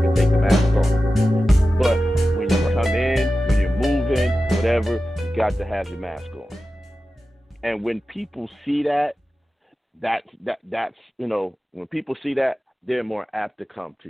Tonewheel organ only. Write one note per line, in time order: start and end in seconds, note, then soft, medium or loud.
0.00 1.46 B3 medium
0.00 1.46 C#4 medium
0.00 1.46 F#4 medium
0.00 1.46 G4 medium
1.48 1.80 D4 medium
1.48 1.82 D#4 medium
1.48 1.82 G4 medium
1.48 1.83 A4 medium
1.81 5.46 B3 medium
1.81 5.46 D4 medium
1.81 5.46 F#4 medium
1.81 5.46 G#4 medium
5.48 5.81 D4 medium
5.48 5.83 D#4 medium
5.48 5.83 G4 soft
5.48 5.83 A4 medium
5.82 9.46 C#4 medium
5.82 9.46 D4 medium
5.82 9.46 F#4 medium
5.82 9.46 G#4 medium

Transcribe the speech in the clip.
can take the mask off but when you Right. come in, when you're moving, whatever, you got to have your mask on. And when people see that, that's that that's you know when people see that, they're more apt to come to